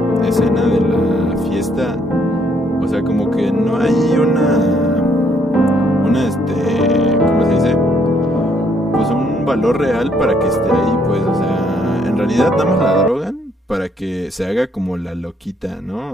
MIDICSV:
0, 0, Header, 1, 2, 480
1, 0, Start_track
1, 0, Tempo, 575816
1, 318, Time_signature, 3, 2, 24, 8
1, 3684, Tempo, 557621
1, 6564, Tempo, 590551
1, 8484, Tempo, 563910
1, 10997, End_track
2, 0, Start_track
2, 0, Title_t, "Grand piano"
2, 0, Program_c, 0, 0
2, 0, Control_c, 0, 64, 127
2, 0, Note_on_c, 0, 34, 58
2, 0, Note_on_c, 0, 46, 55
2, 0, Note_on_c, 0, 53, 53
2, 0, Note_on_c, 0, 58, 75
2, 0, Note_on_c, 0, 60, 104
2, 74, Note_on_c, 0, 57, 80
2, 83, Note_off_c, 0, 53, 0
2, 83, Note_on_c, 0, 53, 48
2, 86, Note_off_c, 0, 58, 0
2, 286, Note_off_c, 0, 34, 0
2, 297, Note_off_c, 0, 57, 0
2, 304, Note_on_c, 0, 58, 81
2, 305, Note_off_c, 0, 46, 0
2, 311, Note_on_c, 0, 55, 64
2, 312, Note_off_c, 0, 53, 0
2, 312, Note_on_c, 0, 50, 59
2, 314, Note_on_c, 0, 40, 58
2, 317, Note_on_c, 0, 28, 55
2, 330, Control_c, 0, 64, 0
2, 338, Note_off_c, 0, 60, 0
2, 468, Control_c, 0, 64, 127
2, 538, Note_off_c, 0, 50, 0
2, 551, Note_on_c, 0, 50, 43
2, 759, Note_off_c, 0, 58, 0
2, 772, Note_on_c, 0, 58, 63
2, 774, Note_off_c, 0, 50, 0
2, 775, Note_off_c, 0, 55, 0
2, 787, Note_on_c, 0, 50, 40
2, 788, Note_on_c, 0, 55, 43
2, 795, Note_on_c, 0, 52, 50
2, 1020, Note_off_c, 0, 55, 0
2, 1032, Note_on_c, 0, 55, 47
2, 1260, Note_off_c, 0, 52, 0
2, 1273, Note_on_c, 0, 52, 51
2, 1475, Note_off_c, 0, 58, 0
2, 1483, Note_off_c, 0, 50, 0
2, 1514, Note_on_c, 0, 50, 41
2, 1731, Note_off_c, 0, 40, 0
2, 1732, Note_off_c, 0, 28, 0
2, 1745, Note_off_c, 0, 55, 0
2, 1749, Note_off_c, 0, 52, 0
2, 1755, Note_on_c, 0, 60, 71
2, 1756, Note_off_c, 0, 50, 0
2, 1761, Note_on_c, 0, 52, 54
2, 1762, Note_on_c, 0, 57, 51
2, 1765, Note_on_c, 0, 29, 52
2, 1765, Note_on_c, 0, 41, 50
2, 1777, Control_c, 0, 64, 0
2, 1900, Control_c, 0, 64, 127
2, 2013, Note_on_c, 0, 48, 42
2, 2248, Note_off_c, 0, 41, 0
2, 2261, Note_on_c, 0, 41, 46
2, 2488, Note_off_c, 0, 48, 0
2, 2501, Note_on_c, 0, 48, 51
2, 2699, Note_off_c, 0, 52, 0
2, 2700, Note_off_c, 0, 57, 0
2, 2717, Note_on_c, 0, 58, 70
2, 2725, Note_off_c, 0, 41, 0
2, 2737, Note_on_c, 0, 41, 50
2, 2759, Note_off_c, 0, 60, 0
2, 2954, Note_on_c, 0, 57, 75
2, 2960, Note_off_c, 0, 48, 0
2, 2970, Note_off_c, 0, 58, 0
2, 2973, Note_on_c, 0, 48, 46
2, 3175, Note_off_c, 0, 29, 0
2, 3182, Note_off_c, 0, 57, 0
2, 3183, Note_on_c, 0, 58, 83
2, 3195, Note_off_c, 0, 41, 0
2, 3201, Note_on_c, 0, 50, 63
2, 3202, Note_off_c, 0, 48, 0
2, 3216, Note_on_c, 0, 29, 61
2, 3217, Note_on_c, 0, 41, 60
2, 3219, Control_c, 0, 64, 0
2, 3360, Control_c, 0, 64, 127
2, 3415, Note_off_c, 0, 58, 0
2, 3426, Note_on_c, 0, 60, 72
2, 3440, Note_off_c, 0, 50, 0
2, 3452, Note_on_c, 0, 50, 49
2, 3656, Note_off_c, 0, 60, 0
2, 3670, Note_on_c, 0, 62, 81
2, 3679, Note_off_c, 0, 41, 0
2, 3683, Note_on_c, 0, 57, 56
2, 3688, Note_on_c, 0, 58, 53
2, 3692, Note_on_c, 0, 41, 48
2, 3921, Note_off_c, 0, 50, 0
2, 3934, Note_on_c, 0, 50, 57
2, 4163, Note_off_c, 0, 41, 0
2, 4176, Note_on_c, 0, 41, 56
2, 4372, Note_off_c, 0, 62, 0
2, 4378, Note_off_c, 0, 57, 0
2, 4381, Note_off_c, 0, 58, 0
2, 4410, Note_off_c, 0, 50, 0
2, 4423, Note_on_c, 0, 50, 52
2, 4620, Note_off_c, 0, 29, 0
2, 4639, Note_off_c, 0, 41, 0
2, 4648, Note_on_c, 0, 60, 89
2, 4649, Note_off_c, 0, 50, 0
2, 4659, Note_on_c, 0, 43, 68
2, 4661, Control_c, 0, 64, 0
2, 4661, Note_on_c, 0, 31, 61
2, 4666, Note_on_c, 0, 55, 64
2, 4795, Control_c, 0, 64, 127
2, 4897, Note_on_c, 0, 50, 53
2, 5123, Note_off_c, 0, 43, 0
2, 5136, Note_on_c, 0, 43, 52
2, 5362, Note_off_c, 0, 50, 0
2, 5375, Note_on_c, 0, 50, 55
2, 5577, Note_off_c, 0, 55, 0
2, 5598, Note_on_c, 0, 58, 78
2, 5599, Note_off_c, 0, 43, 0
2, 5612, Note_on_c, 0, 43, 55
2, 5631, Note_off_c, 0, 60, 0
2, 5711, Note_off_c, 0, 58, 0
2, 5722, Note_on_c, 0, 62, 83
2, 5739, Note_on_c, 0, 58, 64
2, 5740, Note_on_c, 0, 55, 61
2, 5833, Note_off_c, 0, 50, 0
2, 5846, Note_on_c, 0, 50, 46
2, 6049, Note_off_c, 0, 31, 0
2, 6062, Note_off_c, 0, 55, 0
2, 6062, Note_off_c, 0, 58, 0
2, 6068, Note_off_c, 0, 43, 0
2, 6074, Note_off_c, 0, 50, 0
2, 6077, Note_on_c, 0, 64, 91
2, 6086, Note_on_c, 0, 40, 61
2, 6088, Note_on_c, 0, 59, 65
2, 6089, Note_off_c, 0, 62, 0
2, 6089, Control_c, 0, 64, 0
2, 6089, Note_on_c, 0, 28, 55
2, 6090, Note_on_c, 0, 56, 69
2, 6250, Control_c, 0, 64, 127
2, 6328, Note_on_c, 0, 47, 45
2, 6570, Note_on_c, 0, 50, 50
2, 6788, Note_off_c, 0, 40, 0
2, 6800, Note_on_c, 0, 40, 50
2, 7007, Note_off_c, 0, 64, 0
2, 7012, Note_off_c, 0, 59, 0
2, 7013, Note_off_c, 0, 28, 0
2, 7013, Note_off_c, 0, 56, 0
2, 7024, Note_off_c, 0, 47, 0
2, 7029, Note_off_c, 0, 50, 0
2, 7034, Note_off_c, 0, 40, 0
2, 7042, Note_on_c, 0, 33, 57
2, 7042, Note_on_c, 0, 45, 57
2, 7050, Control_c, 0, 64, 0
2, 7190, Control_c, 0, 64, 127
2, 7287, Note_on_c, 0, 52, 39
2, 7493, Note_off_c, 0, 33, 0
2, 7511, Note_off_c, 0, 45, 0
2, 7516, Note_on_c, 0, 67, 67
2, 7520, Note_off_c, 0, 52, 0
2, 7526, Note_on_c, 0, 26, 44
2, 7526, Note_on_c, 0, 38, 52
2, 7532, Note_on_c, 0, 62, 52
2, 7535, Control_c, 0, 64, 0
2, 7698, Control_c, 0, 64, 127
2, 7768, Note_on_c, 0, 45, 38
2, 8011, Note_on_c, 0, 53, 43
2, 8255, Note_on_c, 0, 50, 43
2, 8455, Note_off_c, 0, 62, 0
2, 8476, Note_off_c, 0, 45, 0
2, 8480, Note_on_c, 0, 74, 74
2, 8489, Note_on_c, 0, 45, 43
2, 8491, Note_on_c, 0, 69, 56
2, 8509, Note_off_c, 0, 67, 0
2, 8592, Note_off_c, 0, 69, 0
2, 8595, Note_on_c, 0, 73, 72
2, 8605, Note_on_c, 0, 69, 55
2, 8607, Note_off_c, 0, 74, 0
2, 8718, Note_off_c, 0, 69, 0
2, 8719, Note_on_c, 0, 74, 76
2, 8726, Note_off_c, 0, 73, 0
2, 8728, Note_on_c, 0, 70, 63
2, 8837, Note_on_c, 0, 73, 64
2, 8841, Note_off_c, 0, 70, 0
2, 8849, Note_off_c, 0, 74, 0
2, 8850, Note_on_c, 0, 69, 54
2, 8938, Note_off_c, 0, 26, 0
2, 8939, Note_off_c, 0, 38, 0
2, 8943, Note_off_c, 0, 53, 0
2, 8953, Note_off_c, 0, 50, 0
2, 8960, Note_off_c, 0, 45, 0
2, 8964, Note_off_c, 0, 69, 0
2, 8965, Note_on_c, 0, 71, 87
2, 8970, Note_off_c, 0, 73, 0
2, 8975, Note_on_c, 0, 28, 53
2, 8976, Note_on_c, 0, 67, 64
2, 8977, Note_on_c, 0, 40, 56
2, 8982, Control_c, 0, 64, 0
2, 9144, Control_c, 0, 64, 127
2, 9218, Note_on_c, 0, 47, 45
2, 9426, Note_off_c, 0, 67, 0
2, 9454, Note_on_c, 0, 55, 47
2, 9459, Note_on_c, 0, 67, 56
2, 9469, Note_off_c, 0, 71, 0
2, 9474, Note_on_c, 0, 64, 44
2, 9698, Note_on_c, 0, 52, 50
2, 9924, Note_off_c, 0, 47, 0
2, 9937, Note_on_c, 0, 47, 50
2, 10135, Note_off_c, 0, 67, 0
2, 10143, Note_off_c, 0, 64, 0
2, 10374, Note_off_c, 0, 28, 0
2, 10375, Note_off_c, 0, 40, 0
2, 10376, Note_off_c, 0, 55, 0
2, 10386, Note_off_c, 0, 52, 0
2, 10394, Note_off_c, 0, 47, 0
2, 10403, Note_on_c, 0, 43, 62
2, 10406, Note_on_c, 0, 31, 55
2, 10408, Note_on_c, 0, 71, 80
2, 10416, Note_on_c, 0, 67, 64
2, 10418, Control_c, 0, 64, 0
2, 10522, Note_off_c, 0, 67, 0
2, 10522, Note_on_c, 0, 73, 82
2, 10529, Note_on_c, 0, 69, 61
2, 10530, Note_off_c, 0, 71, 0
2, 10566, Control_c, 0, 64, 127
2, 10638, Note_off_c, 0, 69, 0
2, 10643, Note_on_c, 0, 74, 70
2, 10645, Note_on_c, 0, 50, 47
2, 10645, Note_on_c, 0, 71, 56
2, 10647, Note_off_c, 0, 73, 0
2, 10756, Note_off_c, 0, 71, 0
2, 10763, Note_on_c, 0, 76, 77
2, 10766, Note_on_c, 0, 73, 64
2, 10767, Note_off_c, 0, 74, 0
2, 10875, Note_off_c, 0, 76, 0
2, 10876, Note_off_c, 0, 73, 0
2, 10882, Note_on_c, 0, 74, 74
2, 10887, Note_on_c, 0, 62, 49
2, 10890, Note_on_c, 0, 71, 59
2, 10997, Note_off_c, 0, 31, 0
2, 10997, Note_off_c, 0, 43, 0
2, 10997, Note_off_c, 0, 50, 0
2, 10997, Note_off_c, 0, 62, 0
2, 10997, Note_off_c, 0, 71, 0
2, 10997, Note_off_c, 0, 74, 0
2, 10997, End_track
0, 0, End_of_file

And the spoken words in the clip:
escena de la fiesta, o sea, como que no hay una, una, este, ¿cómo se dice? Pues un valor real para que esté ahí, pues, o sea, en realidad nada más la drogan para que se haga como la loquita, ¿no?